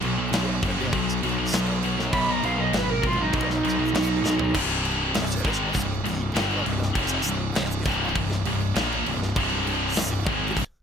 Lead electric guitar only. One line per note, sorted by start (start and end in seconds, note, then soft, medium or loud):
2.13 2.30 B5 loud
2.30 2.44 A#5 medium
2.45 2.59 F5 loud
2.60 2.74 D#5 loud
2.75 2.89 B4 loud
2.90 3.04 A#4 medium
3.07 3.20 F4 medium
3.22 3.35 D#4 loud
3.37 4.53 D#4 loud